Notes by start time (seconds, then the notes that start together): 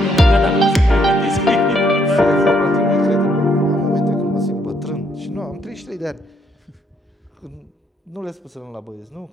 Already playing: D3 G3 A#3 F4, downlifter
0.18 G3 D4 F4 G4 A#4 F5, kick
0.61 G5
0.75 finger snap, kick
0.90 G3 D4 F4 A#4
1.04 G5
1.47 G3 D4 F4 A#4 F5
1.76 D5
1.90 D5
2.18 G3 D4 F4 A#4
2.45 D3 G3 A#3 D4 F4 A#4 D5